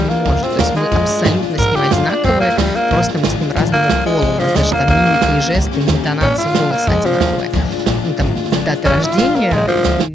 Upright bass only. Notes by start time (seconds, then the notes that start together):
0.10 muted upright bass stroke
0.26 D2
0.59 D#2
0.92 F2
1.09 muted upright bass stroke
1.25 G2
1.43 muted upright bass stroke
1.58 G#2
1.76 muted upright bass stroke
1.92 F#2
2.08 muted upright bass stroke
2.25 F2
2.41 muted upright bass stroke
2.57 D2
2.91 A#1
3.07 muted upright bass stroke
3.24 G#1
3.56 A#1
3.74 muted upright bass stroke
3.90 C2
4.23 A#1
4.39 muted upright bass stroke
4.56 D2
4.88 D#2
5.05 muted upright bass stroke
5.22 C2
5.54 C#2
5.72 muted upright bass stroke
5.88 D#2
6.21 A#2
6.37 muted upright bass stroke
6.54 G2
6.71 muted upright bass stroke
6.88 F2
7.03 muted upright bass stroke
7.20 D#2
7.53 D2
7.70 muted upright bass stroke
7.86 A#1
8.03 muted upright bass stroke
8.20 G#1
8.37 muted upright bass stroke
8.53 G1
8.69 muted upright bass stroke
8.85 F1
9.18 G#1
9.51 A#1
9.67 muted upright bass stroke
9.85 D2